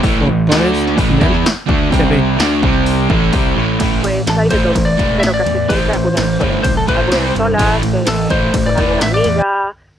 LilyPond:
<<
  \new Staff \with { instrumentName = "Lead electric guitar" } { \time 4/4 \key a \minor \tempo 4 = 127 r1 | r1 | r4 a'8 c''8. d''8. e''16 d''8. | c''2 c''16 a'16 c''4 r8 |
r4 a'8 c''8. d''8. e''16 d''8. | }
  \new Staff \with { instrumentName = "Distorted electric guitar" } { \clef bass \time 4/4 \key a \minor <a, e a>8 <a, e>8 <d a d'>4 <a, e a>8 <e b e'>8 r8 <d a d'>8 | <c g c'>4 <d a d'>8 <c g c'>4 <a, e a>8 <c g c'>8 <a, e a>8 | <a, e a>8 <a, e>8 <a, e>8 <a, e a>8 <a, e>8 <a, e a>8 <a, e>8 <a, e>8 | <a, e a>8 <a, e>8 <a, e>8 <a, e a>8 <a, e>8 <a, e a>8 <c g c'>8 <c g>8 |
<a, e a>8 <a, e>8 <a, e>8 <a, e a>8 <a, e>8 <a, e a>8 <a, e>8 <a, e>8 | }
  \new Staff \with { instrumentName = "Overdriven electric guitar" } { \clef bass \time 4/4 \key a \minor <a, e a>8 <a, e>8 <d a d'>4 <a, e a>8 <e b e'>8 r8 <d a d'>8 | <c g c'>4 <d a d'>8 <c g c'>4 <a, e a>8 <c g c'>8 <a, e a>8 | <a, e a>8 <a, e>8 <a, e>8 <a, e a>8 <a, e>8 <a, e a>8 <a, e>8 <a, e>8 | <a, e a>8 <a, e>8 <a, e>8 <a, e a>8 <a, e>8 <a, e a>8 <c g c'>8 <c g>8 |
<a, e a>8 <a, e>8 <a, e>8 <a, e a>8 <a, e>8 <a, e a>8 <a, e>8 <a, e>8 | }
  \new Staff \with { instrumentName = "Picked electric bass" } { \clef bass \time 4/4 \key a \minor a,,8 a,,8 d,4 a,,8 e,8 r8 d,8 | c,4 d,8 c,4 a,,8 c,8 a,,8 | a,,4 a,,8 a,,8 a,,8 e,,8 a,,8 e,8 | a,,4 a,,8 g,,8 c,8 a,,8 c,8 g,,8 |
a,,4 a,,8 a,,8 a,,8 e,,8 a,,8 e,8 | }
  \new DrumStaff \with { instrumentName = "Drums" } \drummode { \time 4/4 <hho bd>4 <hho sn>8. sn16 <hho bd>8 bd16 sn16 <hho sn>8 bd8 | <hho bd>4 <hho sn>8 bd8 hho8 bd8 <hho bd>4 | <bd cymr>8 cymr8 <cymr sn>8 <bd cymr>8 <bd cymr>8 <bd cymr>8 <cymr sn>8 cymr8 | <bd cymr>8 cymr8 <cymr sn>8 <bd cymr>8 <bd cymr>8 <bd cymr>8 <cymr sn>8 cymr8 |
<bd cymr>8 cymr8 <cymr sn>8 <bd cymr>8 <bd cymr>8 <bd cymr>8 <cymr sn>8 cymr8 | }
>>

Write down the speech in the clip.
o pares del bebé. Pues hay de todo, pero casi siempre acuden solas. Acuden solas, que, o con alguna amiga,